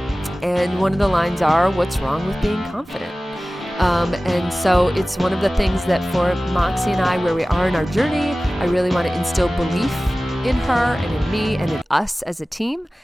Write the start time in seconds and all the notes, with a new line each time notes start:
0.08 G1 G2 D3 G3, kick, closed hi-hat
0.32 muted distorted electric guitar stroke, muted overdriven electric guitar stroke, muted picked electric bass stroke, closed hi-hat
0.56 E2 E3 B3 E4, snare, closed hi-hat
0.78 G1 G2 D3, closed hi-hat
0.92 snare
1.01 D2 D3 A3 D4, kick, closed hi-hat
1.26 closed hi-hat
1.48 C2 C3 G3 C4, snare, closed hi-hat
1.73 closed hi-hat
1.95 D2 D3 A3 D4, kick, closed hi-hat
2.19 closed hi-hat
2.41 F2 F3 C4 F4, snare, closed hi-hat
2.66 closed hi-hat
2.90 D3 A3 D4
3.36 G2 D3 G3
3.51 C4 D4
3.55 E4 F4
3.60 A2 E3 A3 G4
3.65 A4 B4
3.70 C5 D5
3.76 E5 F5
3.80 G1 G2 D3 G3 B3 D4 B4, kick, crash
4.05 G1 G2 D3, closed hi-hat
4.16 closed hi-hat
4.27 E2 E3 B3 E4 B4, snare, closed hi-hat
4.52 closed hi-hat
4.63 closed hi-hat
4.74 G1 G2 D3 G3 B3 D4 B4, kick, closed hi-hat
4.97 muted overdriven electric guitar stroke, muted picked electric bass stroke, closed hi-hat
5.20 E2 E3 B3 E4 B4, snare, closed hi-hat
5.43 closed hi-hat
5.55 closed hi-hat
5.66 F2 F3 C4 F4 C5, kick, closed hi-hat
5.89 closed hi-hat
6.01 closed hi-hat
6.12 C2 C3 G3 C4 G4 C5, snare, closed hi-hat
6.36 closed hi-hat
6.47 snare, closed hi-hat
6.57 B1 B2 B3 F#4 B4, kick, closed hi-hat
6.61 F#3 B3
6.81 closed hi-hat
6.93 closed hi-hat
7.04 A1 A2 E3 G3 A3 B3 D4 B4, snare, closed hi-hat
7.28 muted picked electric bass stroke, muted overdriven electric guitar stroke, closed hi-hat
7.39 closed hi-hat
7.51 G1 G2 D3 G3, kick, closed hi-hat
7.75 G1 G2 D3, closed hi-hat
7.87 closed hi-hat
7.97 E2 E3 B3 E4 B4, snare, closed hi-hat
8.22 closed hi-hat
8.32 closed hi-hat
8.44 G1 G2 D3 G3 B3 D4 B4, kick, closed hi-hat
8.67 muted distorted electric guitar stroke, muted overdriven electric guitar stroke, muted picked electric bass stroke, closed hi-hat
8.90 E2 E3 B3 E4 B4, snare, closed hi-hat
9.14 closed hi-hat
9.26 closed hi-hat
9.36 F2 F3 C4 F4 C5, kick, closed hi-hat
9.61 closed hi-hat
9.71 closed hi-hat
9.82 C2 C3 G3 C4, snare, closed hi-hat
10.06 C2 C3 G3 C4 G4 C5, kick, closed hi-hat
10.17 closed hi-hat
10.29 closed hi-hat
10.52 E2 E3 B3 E4 B4, kick, closed hi-hat
10.64 closed hi-hat
10.75 snare
10.87 high tom
10.98 G1 G2 D3 G3, mid tom
11.10 floor tom
11.20 G1 G2 D3 G3, kick, crash
11.25 G3 B3 D4
11.43 G1 G2 D3, closed hi-hat
11.66 E2 E3 B3 E4, snare, closed hi-hat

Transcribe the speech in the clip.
And one of the lines are, What's wrong with being confident? Um, and so it's one of the things that for Moxie and I, where we are in our journey, I really want to instill belief in her and in me and in us as a team.